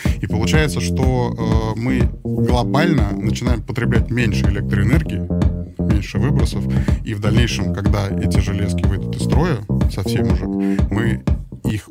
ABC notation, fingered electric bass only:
X:1
M:4/4
L:1/16
Q:1/4=123
K:Bblyd
V:1 name="Fingered electric bass" clef=bass
B,,, z F,, F,, z F,,2 z2 B,,, z B,,,2 z2 C,, | z2 B,, B,, z G,,2 z2 G,, C,, z4 C,, | F,, z C,, C,, z C,,2 z2 F,, z F,,2 z2 F,, | z2 C,, C,, z C,,2 z4 C,, z C,, F,, z |
B,,, z F,, F,, z F,,2 z2 B,,, z B,,,2 z2 C,, | z2 B,, B,, z G,,2 z2 G,, C,, z4 C,, |]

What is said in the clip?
И получается, что мы глобально начинаем потреблять меньше электроэнергии, меньше выбросов, и в дальнейшем, когда эти железки выйдут из строя, совсем уже, мы их